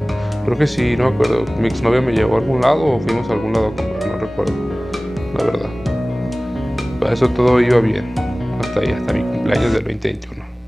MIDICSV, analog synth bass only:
0, 0, Header, 1, 2, 480
1, 0, Start_track
1, 0, Tempo, 923077
1, 1127, Time_signature, 4, 2, 24, 8
1, 5078, End_track
2, 0, Start_track
2, 0, Title_t, "Analog synth bass"
2, 0, Program_c, 0, 38
2, 47, Note_on_c, 0, 44, 102
2, 258, Note_off_c, 0, 44, 0
2, 408, Note_on_c, 0, 39, 85
2, 513, Note_off_c, 0, 39, 0
2, 528, Note_on_c, 0, 44, 91
2, 633, Note_off_c, 0, 44, 0
2, 766, Note_on_c, 0, 32, 93
2, 872, Note_off_c, 0, 32, 0
2, 886, Note_on_c, 0, 28, 88
2, 1097, Note_off_c, 0, 28, 0
2, 1127, Note_on_c, 0, 30, 110
2, 1338, Note_off_c, 0, 30, 0
2, 1488, Note_on_c, 0, 32, 90
2, 1698, Note_off_c, 0, 32, 0
2, 1847, Note_on_c, 0, 30, 86
2, 1967, Note_on_c, 0, 42, 100
2, 1975, Note_off_c, 0, 30, 0
2, 2178, Note_off_c, 0, 42, 0
2, 2328, Note_on_c, 0, 37, 87
2, 2433, Note_off_c, 0, 37, 0
2, 2447, Note_on_c, 0, 42, 88
2, 2552, Note_off_c, 0, 42, 0
2, 2687, Note_on_c, 0, 30, 95
2, 2792, Note_off_c, 0, 30, 0
2, 2808, Note_on_c, 0, 34, 86
2, 3018, Note_off_c, 0, 34, 0
2, 3047, Note_on_c, 0, 35, 111
2, 3258, Note_off_c, 0, 35, 0
2, 3408, Note_on_c, 0, 37, 88
2, 3618, Note_off_c, 0, 37, 0
2, 3768, Note_on_c, 0, 35, 86
2, 3873, Note_off_c, 0, 35, 0
2, 3888, Note_on_c, 0, 47, 103
2, 4098, Note_off_c, 0, 47, 0
2, 4249, Note_on_c, 0, 42, 88
2, 4353, Note_off_c, 0, 42, 0
2, 4369, Note_on_c, 0, 47, 89
2, 4474, Note_off_c, 0, 47, 0
2, 4607, Note_on_c, 0, 35, 91
2, 4712, Note_off_c, 0, 35, 0
2, 4727, Note_on_c, 0, 35, 105
2, 4938, Note_off_c, 0, 35, 0
2, 4967, Note_on_c, 0, 37, 108
2, 5078, Note_off_c, 0, 37, 0
2, 5078, End_track
0, 0, End_of_file